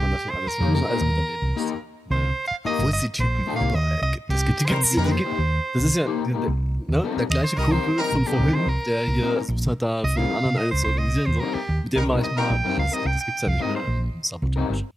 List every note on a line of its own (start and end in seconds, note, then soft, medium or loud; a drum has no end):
0.00 0.12 C2 loud
0.00 0.31 G4 loud
0.30 0.49 C5 loud
0.30 muted fingered electric bass stroke soft
0.47 0.74 A#4 loud
0.47 muted fingered electric bass stroke soft
0.60 0.80 F2 medium
0.60 0.77 A#3 medium
0.60 0.77 D#4 medium
0.60 0.76 G4 medium
0.60 0.76 A#4 medium
0.75 1.79 A#4 loud
0.88 1.01 A#3 medium
0.88 1.00 D#4 medium
0.88 1.00 G4 medium
0.88 1.00 C5 medium
1.01 1.21 D#2 loud
1.42 1.52 C2 medium
1.56 1.72 A#3 medium
1.56 1.72 D#4 loud
1.56 1.72 G4 medium
1.56 1.72 A#4 medium
2.10 2.30 C2 loud
2.10 2.45 C5 loud
2.47 2.55 F5 loud
2.47 muted fingered electric bass stroke medium
2.65 2.81 A#3 medium
2.65 2.81 D#4 medium
2.65 2.81 G4 loud
2.65 2.81 A#4 loud
2.65 2.91 D#5 loud
2.65 muted fingered electric bass stroke soft
2.79 2.98 G1 loud
2.93 3.05 D#5 loud
3.19 3.39 A#1 loud
3.19 3.54 C5 loud
3.46 3.67 A#3 medium
3.46 3.67 D#4 medium
3.46 3.67 G4 medium
3.46 3.68 A#4 medium
3.56 3.77 F5 loud
3.61 3.71 C2 medium
3.74 3.94 D#2 loud
3.74 4.02 D#5 loud
4.02 4.11 C2 medium
4.02 4.15 D#5 loud
4.29 4.49 C2 loud
4.29 4.67 G4 loud
4.66 4.85 C5 medium
4.70 4.79 G3 medium
4.70 4.79 D#4 medium
4.70 4.79 A#4 medium
4.70 muted fingered electric bass stroke medium
4.83 4.96 A#4 loud
4.83 muted fingered electric bass stroke soft
4.97 5.17 F2 loud
4.97 5.09 G3 medium
4.97 5.14 A#3 medium
4.97 5.09 D#4 medium
4.97 5.14 D#4 medium
4.97 5.13 G4 medium
4.97 5.13 A#4 medium
4.97 5.09 A#4 loud
5.11 6.21 C5 loud
5.24 5.38 A#3 medium
5.24 5.38 D#4 medium
5.24 5.37 G4 medium
5.24 5.37 C5 medium
5.39 5.58 D#2 loud
5.79 5.89 C2 medium
6.06 6.23 A#3 medium
6.06 6.23 D#4 medium
6.06 6.22 G4 medium
6.06 6.22 A#4 medium
6.33 6.47 A#3 soft
6.33 6.47 D#4 medium
6.33 6.47 G4 medium
6.33 6.46 A#4 medium
6.48 6.77 C2 loud
6.89 6.99 D#2 medium
7.03 7.23 G3 medium
7.03 7.23 C4 medium
7.03 7.23 D#4 medium
7.03 7.24 A#4 medium
7.17 muted fingered electric bass stroke soft
7.30 7.40 D#2 medium
7.30 7.43 D#5 medium
7.44 7.60 C5 medium
7.57 7.77 C2 loud
7.57 7.66 G3 medium
7.57 7.66 D#4 medium
7.57 7.66 A#4 medium
7.57 7.73 D#5 loud
7.70 7.88 G3 medium
7.70 7.87 C4 medium
7.70 7.87 D#4 medium
7.70 7.86 A#4 loud
7.70 8.02 C5 loud
7.98 8.16 G3 loud
7.98 8.11 G3 medium
7.98 8.11 C4 medium
7.98 8.11 D#4 medium
7.98 8.16 D#4 loud
7.98 8.10 A#4 medium
7.98 8.16 A#4 loud
7.98 8.28 A#4 medium
8.12 8.22 A#1 medium
8.25 8.47 G3 medium
8.25 8.46 C4 medium
8.25 8.46 D#4 medium
8.25 8.56 G4 medium
8.25 8.46 A#4 medium
8.39 8.49 C#2 medium
8.53 8.66 G3 medium
8.53 8.66 C4 medium
8.53 8.66 D#4 medium
8.53 8.65 A#4 medium
8.53 8.70 C5 loud
8.66 8.76 C2 loud
8.66 9.50 A#4 medium
9.07 9.17 C2 medium
9.21 9.37 G3 medium
9.21 9.38 C4 medium
9.21 9.38 D#4 medium
9.21 9.38 A#4 medium
9.48 9.68 A#1 loud
10.04 10.23 C2 medium
10.04 10.18 D#5 loud
10.17 10.34 G3 medium
10.17 10.34 C4 medium
10.17 10.33 D#4 medium
10.17 10.33 A#4 medium
10.17 10.59 F5 loud
10.45 10.55 C3 medium
10.58 10.71 D#5 loud
10.71 10.82 C#2 medium
10.71 10.84 C5 medium
10.84 11.15 C2 loud
10.84 11.00 C5 loud
10.98 11.27 D#5 medium
11.26 11.37 D#2 loud
11.26 11.41 C5 medium
11.39 11.57 G3 medium
11.39 11.57 C4 medium
11.39 11.57 D#4 medium
11.39 11.55 A#4 medium
11.39 11.58 A#4 medium
11.54 11.82 G4 medium
11.54 muted fingered electric bass stroke medium
11.69 11.78 D#2 medium
11.96 12.15 C2 loud
11.96 12.04 G3 medium
11.96 12.04 D#4 medium
11.96 12.04 A#4 loud
12.09 12.26 G3 medium
12.09 12.26 C4 medium
12.09 12.25 D#4 medium
12.09 12.25 A#4 medium
12.24 12.40 D#5 medium
12.37 12.54 G3 medium
12.37 12.50 G3 medium
12.37 12.50 C4 medium
12.37 12.54 D#4 loud
12.37 12.49 D#4 medium
12.37 12.49 A#4 medium
12.37 12.55 A#4 loud
12.37 12.79 G5 loud
12.50 12.60 A#1 medium
12.64 12.81 G3 medium
12.64 12.80 C4 medium
12.64 12.80 D#4 medium
12.64 12.80 A#4 medium
12.77 12.87 C#2 medium
12.77 12.95 F5 loud
12.92 13.05 G3 medium
12.92 13.04 C4 medium
12.92 13.04 D#4 medium
12.92 13.04 A#4 medium
12.92 13.08 D#5 loud
13.05 13.15 C2 loud
13.05 13.19 G5 loud
13.20 13.50 G5 medium
13.47 13.56 C2 loud
13.47 13.63 F5 medium
13.59 13.75 G3 medium
13.59 13.76 C4 medium
13.59 13.76 D#4 medium
13.59 13.76 A#4 medium
13.59 13.75 D#5 medium
13.76 14.00 C5 medium
13.87 14.07 A#1 medium
14.42 14.62 C2 loud
14.56 14.73 G3 medium
14.56 14.72 C4 medium
14.56 14.72 D#4 medium
14.56 14.72 A#4 medium
14.70 14.80 G1 medium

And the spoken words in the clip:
man da schon alles, was man schon alles miterleben musste. Naja. Obwohl es die Typen überall gibt. Es gibt Die irgendwie- die gibt, das ist ja der, ne, der gleiche Kumpel von vorhin, der hier versucht hat, da für den anderen eine zu organisieren. So. Mit dem war ich mal, ja, das, gibt- das gibt es ja nicht mehr im, im Sabotage.